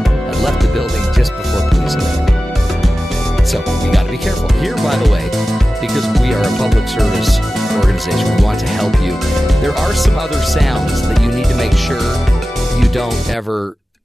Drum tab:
HH |x-oxx-oxx-oxx-ox|x-oxxooxx-oxx-ox|x-oxx-oxx-oxx-ox|x-oxxooxx-oxx-ox|
SH |----------------|----------------|xxxxxxxxxxxxxxxx|xxxxxxxxxxxxxxxx|
SD |--r-o-------o-r-|--rro-o--r--o---|--r-o-------o-r-|--rro-o--r--o---|
BD |o---o---o---o---|o-o-o---o---o---|o---o---o---o---|o-o-o---o---o---|

HH |x-oxx-oxx-oxx-ox|x-oxxooxx-oxx-ox|
SH |xxxxxxxxxxxxxxxx|xxxxxxxxxxxxxxxx|
SD |--r-o-------o-r-|--rro-o--r--o---|
BD |o---o---o---o---|o-o-o---o---o---|